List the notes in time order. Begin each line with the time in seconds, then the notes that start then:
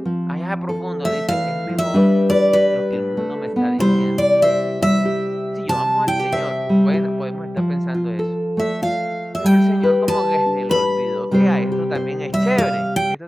Already playing: C4
0.05 F3
0.69 A4
1.05 A3 E5
1.28 E3 F5
1.69 F3
1.78 E5
1.94 G3 D4 G4 B4
2.30 B4 D5
2.53 G4 B4
2.93 D4
3.17 A3
3.56 B3
3.79 C3 G3 E4 G4 C5
4.18 G4 D5
4.42 C5 E5
4.82 G3 E5
5.05 G4
5.68 C3 A5
6.07 E4 G5
6.20 G4
6.32 C5 E5
6.69 G3
6.94 G4
7.57 F3
7.94 F4
8.19 A4
8.57 A3 E5
8.82 F4 F5
9.35 E5
9.44 G3 G5
9.83 B4
10.08 B4 A5
10.46 D4
10.69 B4 B5
11.31 C3 G3 G4 C5
11.72 G4
11.95 C5
12.33 G3 E5
12.57 G4 F5
12.96 G5